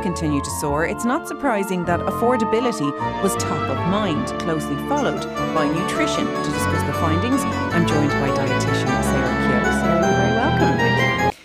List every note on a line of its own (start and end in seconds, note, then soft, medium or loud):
0.00 0.19 A3 medium
0.00 0.19 E4 medium
0.00 0.48 A4 medium
0.00 0.18 C#5 medium
0.00 0.48 C#5 medium
0.10 0.48 E2 medium
0.28 0.43 A3 soft
0.28 0.58 A3 soft
0.28 0.58 E4 soft
0.28 0.43 E4 soft
0.28 0.58 C#5 soft
0.28 0.48 C6 medium
0.48 0.56 F2 soft
0.48 0.68 A#5 medium
0.67 0.98 D2 medium
0.67 0.99 D2 medium
0.67 2.96 A3 soft
0.67 1.80 F4 soft
0.67 3.02 A4 medium
0.67 1.86 F5 soft
0.67 0.88 A5 medium
0.87 1.26 C6 medium
1.06 1.36 A3 medium
1.06 1.35 F4 medium
1.06 1.36 D5 soft
1.26 1.46 D6 medium
1.45 1.75 A3 medium
1.45 1.74 F4 medium
1.45 1.75 D5 medium
1.45 1.66 A5 medium
1.65 1.71 A#5 medium
1.84 2.15 F1 medium
1.84 2.15 F2 medium
1.84 3.00 D#4 medium
1.84 3.01 D#5 medium
1.84 2.22 C6 medium
2.22 2.52 A3 medium
2.22 2.52 F4 medium
2.22 2.51 D#5 medium
2.22 2.61 A5 medium
2.61 2.91 A3 medium
2.61 2.91 F4 medium
2.61 2.90 D#5 medium
2.61 2.67 D6 loud
2.81 2.87 C6 medium
2.99 3.39 A#1 medium
2.99 3.36 A#1 medium
2.99 3.36 A#2 medium
2.99 3.36 A#3 medium
2.99 3.77 A#3 medium
2.99 3.39 D4 medium
2.99 3.36 F4 medium
2.99 3.79 A#4 medium
2.99 3.36 D5 medium
2.99 3.39 D5 medium
2.99 3.06 A#5 medium
3.19 3.57 D6 medium
3.37 3.79 G1 medium
3.37 3.78 G1 medium
3.37 3.78 G2 medium
3.37 3.77 A#3 medium
3.37 3.79 E4 medium
3.37 3.76 G4 medium
3.37 3.76 E5 medium
3.58 3.64 E6 medium
3.76 4.17 A1 medium
3.76 4.16 A1 medium
3.76 4.18 A2 medium
3.76 4.18 G3 medium
3.76 4.16 A3 medium
3.76 4.17 C#4 medium
3.76 4.17 G4 medium
3.76 4.17 C#5 medium
3.76 4.18 C#5 medium
3.76 3.97 A5 medium
3.96 4.17 C#6 medium
4.16 5.15 D2 soft
4.16 5.16 D2 soft
4.16 5.16 D3 medium
4.16 4.97 F3 soft
4.16 5.16 A3 soft
4.16 4.98 D4 soft
4.16 4.53 F4 soft
4.16 5.16 F4 medium
4.16 5.15 D5 soft
4.16 4.97 D5 soft
4.16 4.97 D6 medium
4.57 4.65 F4 soft
4.77 5.17 A4 medium
4.97 5.07 F4 medium
4.97 5.16 F5 medium
4.97 5.15 F5 medium
5.15 5.27 E4 soft
5.15 5.25 A#4 soft
5.15 5.25 E5 medium
5.15 5.36 E5 medium
5.35 5.72 D2 medium
5.35 5.72 D3 medium
5.35 5.56 A3 soft
5.35 5.57 D4 medium
5.35 5.57 F#4 medium
5.35 5.74 B4 medium
5.35 5.45 D5 medium
5.35 5.56 D5 medium
5.56 5.77 F#3 medium
5.56 5.77 C#4 medium
5.56 5.77 D4 soft
5.56 5.65 C#5 medium
5.56 5.75 C#5 medium
5.76 6.11 D2 medium
5.76 6.11 D3 medium
5.76 5.97 A3 medium
5.76 5.86 D4 medium
5.76 5.96 F#4 medium
5.76 6.16 A4 medium
5.76 5.98 D5 medium
5.76 5.95 D5 medium
5.96 6.16 F#3 soft
5.96 6.16 D4 soft
5.96 6.05 E4 medium
5.96 6.14 E5 medium
6.14 6.50 D2 medium
6.14 6.50 D3 medium
6.14 6.34 A3 medium
6.14 6.35 D4 medium
6.14 6.54 F#4 medium
6.14 6.34 F#4 soft
6.14 6.23 D5 medium
6.14 6.34 D5 medium
6.33 6.55 F#3 medium
6.33 6.44 C#4 medium
6.33 6.54 D4 medium
6.33 6.52 C#5 medium
6.33 6.53 C#5 medium
6.53 6.88 F#1 medium
6.53 6.89 F#1 medium
6.53 6.89 F#2 medium
6.53 6.73 D3 medium
6.53 6.73 A3 soft
6.53 6.64 B3 medium
6.53 7.72 D4 medium
6.53 6.72 F#4 medium
6.53 6.72 B4 medium
6.53 6.73 B4 medium
6.72 6.93 F#3 medium
6.72 6.83 A3 medium
6.72 6.93 D4 medium
6.72 6.81 A4 medium
6.72 6.93 A4 medium
6.92 7.28 F#1 medium
6.92 7.28 F#2 medium
6.92 7.14 D3 medium
6.92 7.13 A3 medium
6.92 7.32 D4 medium
6.92 7.12 F#4 medium
6.92 7.33 D5 medium
6.92 7.30 D5 medium
7.11 7.33 F#3 medium
7.11 7.32 D4 medium
7.32 7.67 F#1 medium
7.32 7.67 F#2 medium
7.32 7.51 D3 medium
7.32 7.51 A3 medium
7.32 7.52 C#4 medium
7.32 7.50 F#4 medium
7.32 7.53 C#5 loud
7.32 7.51 C#5 medium
7.52 7.71 F#3 medium
7.52 7.61 B3 medium
7.52 7.71 D4 medium
7.52 7.70 B4 medium
7.52 7.71 B4 medium
7.70 8.05 A1 medium
7.70 8.05 A2 medium
7.70 7.90 A3 medium
7.70 7.89 E4 medium
7.70 8.09 E4 medium
7.70 7.89 A4 medium
7.70 7.80 A4 medium
7.90 8.10 E3 medium
7.90 7.99 G3 medium
7.90 8.10 C#4 medium
7.90 7.99 G4 medium
7.90 8.09 G4 medium
8.09 8.43 A1 medium
8.09 8.44 A1 medium
8.09 8.44 A2 medium
8.09 8.18 A3 medium
8.09 8.30 A3 medium
8.09 8.30 E4 medium
8.09 8.86 F#4 medium
8.09 8.18 A4 medium
8.09 8.28 A4 medium
8.27 8.49 E3 medium
8.27 8.49 C#4 medium
8.27 8.39 C#4 medium
8.27 8.46 C#5 medium
8.27 8.37 C#5 medium
8.47 8.82 A1 medium
8.47 8.83 A1 medium
8.47 8.83 A2 medium
8.47 8.67 A3 medium
8.47 8.58 B3 medium
8.47 8.66 E4 medium
8.47 8.66 B4 medium
8.47 8.58 B4 loud
8.67 8.87 E3 medium
8.67 8.77 A3 medium
8.67 8.86 C#4 medium
8.67 8.88 C#4 medium
8.67 8.85 A4 medium
8.67 8.77 A4 medium
8.86 9.21 C#2 medium
8.86 9.22 C#2 medium
8.86 8.95 G3 medium
8.86 9.05 A3 medium
8.86 9.05 C#4 medium
8.86 10.00 E4 medium
8.86 9.05 G4 medium
8.86 8.97 G4 medium
9.06 9.26 E3 medium
9.06 9.26 F#3 medium
9.06 9.26 C#4 medium
9.06 9.26 E4 medium
9.06 9.24 F#4 medium
9.06 9.30 F#4 medium
9.25 9.60 C#2 medium
9.25 9.64 A3 medium
9.25 9.46 A3 medium
9.25 9.45 C#4 medium
9.25 9.62 A4 medium
9.25 9.64 A4 loud
9.44 9.65 E3 medium
9.44 9.65 C#4 medium
9.44 9.64 E4 medium
9.63 9.98 C#2 medium
9.63 9.82 A3 medium
9.63 9.82 C#4 medium
9.63 9.73 F#4 medium
9.63 9.82 F#5 loud
9.63 9.73 F#5 loud
9.82 10.03 E3 medium
9.82 10.03 C#4 medium
9.82 10.02 E4 medium
9.82 10.03 E4 medium
9.82 10.02 E5 medium
9.82 10.01 E5 medium
10.01 10.36 E1 medium
10.01 10.36 E2 medium
10.01 10.11 G3 medium
10.01 10.11 A#3 medium
10.01 10.09 C4 medium
10.01 10.40 C4 medium
10.01 10.58 G4 medium
10.01 10.56 G5 loud
10.01 10.59 G5 loud
10.19 10.29 G3 medium
10.19 10.29 A#3 medium
10.19 10.27 C4 medium
10.38 10.74 E1 medium
10.38 10.75 E1 medium
10.38 10.75 E2 medium
10.38 10.49 G3 medium
10.38 10.49 A#3 medium
10.38 10.46 C4 medium
10.38 10.79 E4 medium
10.58 10.68 G3 medium
10.58 10.68 A#3 medium
10.58 10.66 C4 medium
10.58 10.78 G#4 medium
10.58 10.78 G#5 medium
10.58 10.70 G#5 loud
10.77 11.13 E1 medium
10.77 11.13 E2 medium
10.77 10.87 G3 medium
10.77 10.87 A#3 medium
10.77 10.85 C4 medium
10.77 11.17 G4 medium
10.77 10.89 A#4 loud
10.77 11.01 A#5 loud
10.77 10.97 A#5 loud
10.97 11.07 G3 medium
10.97 11.06 A#3 medium
10.97 11.05 C4 medium
10.97 11.07 C5 loud
10.97 11.17 C6 medium
10.97 11.18 C6 loud
11.16 11.30 F1 medium
11.16 11.30 F2 medium
11.16 11.26 F3 medium
11.16 11.26 G#3 medium
11.16 11.24 C4 medium
11.16 11.30 G#4 medium
11.16 11.30 G#4 loud
11.16 11.30 G#5 loud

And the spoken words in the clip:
continue to soar, it's not surprising that affordability was top of mind, closely followed by nutrition. To discuss the findings, I'm joined by dietitian Sarah Keogh. Sarah, you're very welcome. Thank you.